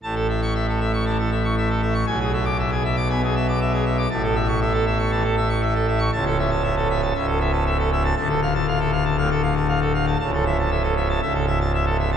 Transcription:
<<
  \new Staff \with { instrumentName = "Pipe organ" } { \time 4/4 \key a \major \tempo 4 = 118 a''16 a'16 e''16 cis'''16 e''16 a'16 e''16 cis'''16 a''16 a'16 e''16 cis'''16 e''16 a'16 e''16 cis'''16 | gis''16 gis'16 e''16 d'''16 e''16 gis'16 e''16 d'''16 gis''16 gis'16 e''16 d'''16 e''16 gis'16 e''16 d'''16 | a''16 a'16 e''16 cis'''16 e''16 a'16 e''16 cis'''16 a''16 a'16 e''16 cis'''16 e''16 a'16 e''16 cis'''16 | a''16 a'16 e''16 a''16 e''16 a'16 e''16 a''16 e''16 a'16 e''16 a''16 e''16 a'16 e''16 a''16 |
a''16 a'16 f''16 a''16 f''16 a'16 f''16 a''16 f''16 a'16 f''16 a''16 f''16 a'16 f''16 a''16 | a''16 a'16 e''16 a''16 e''16 a'16 e''16 a''16 e''16 a'16 e''16 a''16 e''16 a'16 e''16 a''16 | }
  \new Staff \with { instrumentName = "Pipe organ" } { \clef bass \time 4/4 \key a \major << { a,2 e16 r4. r16 | b,2 b16 r4. r16 | a,2 e16 r4. r16 | cis,2 cis,2 |
d,2 a,16 r4. r16 | cis,2 cis,2 | } \\ { a,,1 | b,,1 | a,,1 | cis,,2 cis,,2 |
d,,1 | cis,,2 cis,,2 | } >> }
>>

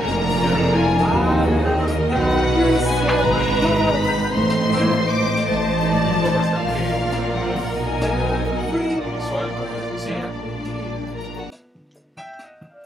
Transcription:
<<
  \new Staff \with { instrumentName = "Violin section" } { \time 6/8 \key dis \minor \tempo 4. = 53 ais''4 aes''8 r4. | \key bes \phrygian fis''4 aes''8 bes''4 ces'''8 | c'''4 d'''8 a''4. | f''4 ges''8 aes''4 fis''8 |
d''4. d''4 bes''16 ges''16 | }
  \new Staff \with { instrumentName = "Viola section" } { \time 6/8 \key dis \minor ais'4. fis'8 gis'8 ais'8 | \key bes \phrygian b'2. | c''4. c''8 d''8 c''8 | bes'2. |
d''2~ d''16 r8. | }
  \new Staff \with { instrumentName = "Violin section" } { \time 6/8 \key dis \minor << { d''4. dis''4.~ | \key bes \phrygian dis''2. | ees''2. | d''4. dis''4. |
bes'4. d'4 bes'16 ges'16 | } \\ { aes16 d'16 f'16 aes'16 f'16 d'16 ais16 dis'16 fis'16 dis'16 ais16 dis'16 | b16 dis'16 fis'16 dis'16 b16 dis'16 aes16 ces'16 ees'16 aes'16 ees'16 ces'16 | a16 c'16 ees'16 f'16 ees'16 c'16 a16 c'16 ees'16 f'16 ees'16 c'16 | f'4. dis'4. |
f'4. r4. | } >> }
  \new Staff \with { instrumentName = "Cello section" } { \clef bass \time 6/8 \key dis \minor f,4. dis,4. | \key bes \phrygian b,4. aes,4. | a,4. a,4. | bes,4. b,4. |
bes,2~ bes,8. r16 | }
  \new Staff \with { instrumentName = "Double bass section" } { \clef bass \time 6/8 \key dis \minor f,,4. dis,4. | \key bes \phrygian b,,4. aes,,4. | a,,4. a,,4. | bes,,4. b,,4. |
bes,,2~ bes,,8. r16 | }
>>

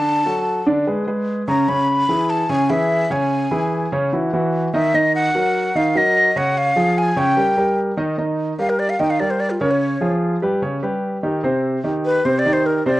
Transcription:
<<
  \new Staff \with { instrumentName = "Flute" } { \time 4/4 \key ees \mixolydian \tempo 4 = 148 a''4. r2 bes''8 | ces'''4. a''8 aes''8 fes''4 aes''8~ | aes''4. r2 e''8 | ees''8 ges''4. f''8 ees''4 ges''8 |
f''4 aes''8 g''4. r4 | \key ees \major r4 f''16 bes'16 d''16 f''16 g''16 f''16 d''16 c''16 d''16 f'16 bes'16 des''16~ | des''8. r2. r16 | r4. ces''8 \tuplet 3/2 { c''8 d''8 c''8 } bes'8 d''8 | }
  \new Staff \with { instrumentName = "Grand piano" } { \time 4/4 \key ees \mixolydian <d d' d''>8 <fis fis' a'>4 <d d' d''>8 <aes aes' ces''>8 <aes aes' ces''>4 <des des' des''>8 | <des des' des''>4 <fes fes' aes'>4 <des des' des''>8 <fes fes' aes'>4 <des des' des''>8~ | <des des' des''>8 <fes fes' aes'>4 <des des' des''>8 <e e' fis'>8 <e e' fis'>4 <ees ees' ees''>8 | <ees ees' ees''>4 <ges ges' bes'>4 <ees ees' ees''>8 <ges ges' bes'>4 <des des' des''>8~ |
<des des' des''>8 <f f' aes'>4 <des des' des''>8 <g g' bes'>8 <g g' bes'>4 <ees ees' ees''>8 | \key ees \major <ees ees' ees''>4 <g g' bes'>4 <ees ees' ees''>8 <g g' bes'>4 <des des' des''>8~ | <des des' des''>8 <f f' aes'>4 <g g' ces''>8 <des des' des''>8 <g g' b'>4 <ees ees' g'>8 | <c c' c''>4 <ees ees' g'>4 <c c' c''>8 <ees ees' g'>4 <c c' c''>8 | }
>>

